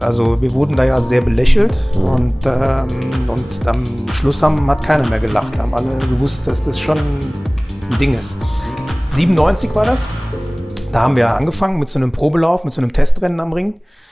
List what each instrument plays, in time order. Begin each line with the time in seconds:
Already playing: grand piano A#3 C4 F4 A4
0.01 fingered electric bass G2, open hi-hat
0.13 fingered electric bass G2, closed hi-hat
0.25 fingered electric bass G1, kick, closed hi-hat
0.38 closed hi-hat
0.49 fingered electric bass G2, open hi-hat
0.62 fingered electric bass G2, closed hi-hat
0.72 fingered electric bass C2, grand piano D4 D#4 F4 A#4, kick, closed hi-hat
0.86 closed hi-hat
0.97 fingered electric bass C3, open hi-hat
1.09 fingered electric bass C3, closed hi-hat
1.21 fingered electric bass C2, kick, closed hi-hat
1.34 closed hi-hat
1.45 fingered electric bass C3, open hi-hat
1.58 fingered electric bass C3, closed hi-hat
1.69 fingered electric bass D2, grand piano C4 D4 G4 A4, kick, closed hi-hat
1.82 closed hi-hat
1.93 fingered electric bass A1, open hi-hat
2.06 fingered electric bass A1, closed hi-hat
2.17 fingered electric bass D2, kick, closed hi-hat
2.30 closed hi-hat
2.41 fingered electric bass A1, open hi-hat
2.54 fingered electric bass A1, closed hi-hat
2.64 grand piano A#3 C4 F4 A4, kick, closed hi-hat, tambourine
2.78 closed hi-hat, tambourine
2.89 fingered electric bass G2, open hi-hat, tambourine
3.01 fingered electric bass G2, finger snap, closed hi-hat, tambourine, high conga, shaker
3.13 fingered electric bass G1, kick, clap, closed hi-hat, tambourine
3.25 closed hi-hat, tambourine, shaker
3.36 fingered electric bass G2, open hi-hat, tambourine, low conga
3.49 fingered electric bass G2, closed hi-hat, tambourine, shaker
3.61 fingered electric bass G1, kick, closed hi-hat, tambourine
3.74 finger snap, closed hi-hat, tambourine, shaker
3.85 fingered electric bass G2, open hi-hat, tambourine
3.97 fingered electric bass G2, closed hi-hat, tambourine, shaker
4.09 fingered electric bass G1, kick, clap, closed hi-hat, tambourine
4.22 closed hi-hat, high conga, low conga, shaker
4.33 fingered electric bass G2, open hi-hat, tambourine
4.45 fingered electric bass G2, closed hi-hat, tambourine, shaker
4.57 fingered electric bass C2, grand piano D4 D#4 F4 A#4, kick, closed hi-hat, tambourine
4.70 closed hi-hat, tambourine
4.81 fingered electric bass C3, open hi-hat, tambourine
4.94 fingered electric bass C3, finger snap, closed hi-hat, tambourine, high conga, shaker
5.05 fingered electric bass C2, kick, clap, closed hi-hat, tambourine, shaker
5.17 closed hi-hat, tambourine, shaker
5.29 fingered electric bass C3, clap, open hi-hat, tambourine, low conga
5.41 fingered electric bass C3, closed hi-hat, tambourine, shaker
5.52 fingered electric bass D2, grand piano C4 D4 G4 A4, finger snap, kick, closed hi-hat, tambourine
5.65 closed hi-hat, tambourine, shaker
5.77 fingered electric bass A1, open hi-hat, tambourine
5.89 fingered electric bass A1, closed hi-hat, tambourine, shaker
6.02 fingered electric bass D2, kick, clap, closed hi-hat, tambourine
6.13 closed hi-hat, high conga, low conga, shaker
6.25 fingered electric bass A1, open hi-hat, tambourine
6.37 fingered electric bass A1, closed hi-hat, tambourine, shaker
6.49 grand piano A#3 C4 F4 A4, kick, closed hi-hat, tambourine
6.62 closed hi-hat, tambourine
6.73 fingered electric bass G2, open hi-hat, tambourine
6.86 fingered electric bass G2, finger snap, closed hi-hat, tambourine, high conga, shaker
6.97 fingered electric bass G1, kick, clap, closed hi-hat, tambourine, shaker
7.10 closed hi-hat, tambourine, shaker
7.21 fingered electric bass G2, open hi-hat, tambourine, low conga
7.33 fingered electric bass G2, closed hi-hat, tambourine, shaker
7.45 fingered electric bass G1, kick, closed hi-hat, tambourine
7.57 finger snap, closed hi-hat, tambourine, shaker
7.69 fingered electric bass G2, open hi-hat, tambourine
7.81 fingered electric bass G2, closed hi-hat, tambourine, shaker
7.93 fingered electric bass G1, kick, clap, closed hi-hat, tambourine
8.05 closed hi-hat, high conga, low conga, shaker
8.17 fingered electric bass G2, open hi-hat, tambourine
8.29 fingered electric bass G2, closed hi-hat, tambourine, shaker
8.41 fingered electric bass C2, grand piano D4 D#4 F4 A#4, kick, closed hi-hat, tambourine
8.53 closed hi-hat, tambourine, shaker
8.65 fingered electric bass C3, open hi-hat, tambourine
8.77 fingered electric bass C3, finger snap, closed hi-hat, tambourine, high conga, shaker
8.88 fingered electric bass C2, kick, clap, closed hi-hat, tambourine, shaker
9.02 closed hi-hat, tambourine
9.13 fingered electric bass C3, clap, open hi-hat, tambourine, low conga
9.26 fingered electric bass C3, closed hi-hat, tambourine, shaker
9.36 fingered electric bass D2, grand piano C4 D4 G4 A4, finger snap, kick, closed hi-hat, tambourine, shaker
9.50 closed hi-hat, tambourine, shaker
9.61 fingered electric bass A1, open hi-hat, tambourine
9.74 fingered electric bass A1, closed hi-hat, tambourine, shaker
9.85 fingered electric bass D2, kick, clap, closed hi-hat, tambourine
9.98 closed hi-hat, tambourine, high conga, low conga, shaker
10.09 fingered electric bass A1, open hi-hat, tambourine
10.22 fingered electric bass A1, closed hi-hat, tambourine, shaker
10.32 fingered electric bass G1, grand piano A#3 C4 F4 A4, violin section C6, closed hi-hat, tambourine
10.46 closed hi-hat, tambourine
10.57 fingered electric bass G2, closed hi-hat
10.70 fingered electric bass G2, closed hi-hat, tambourine
10.81 fingered electric bass G1, closed hi-hat, tambourine
10.94 closed hi-hat, tambourine
11.05 fingered electric bass G2, closed hi-hat
11.18 fingered electric bass G2, closed hi-hat, tambourine
11.29 fingered electric bass G1, closed hi-hat, tambourine
11.41 closed hi-hat, tambourine
11.53 fingered electric bass G2, closed hi-hat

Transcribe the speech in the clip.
Also wir wurden da ja sehr belächelt mhm. und, ähm, und am Schluss haben, hat keiner mehr gelacht. Da haben alle gewusst, dass das schon ein Ding ist. 97 war das. Da haben wir angefangen mit so einem Probelauf, mit so einem Testrennen am Ring.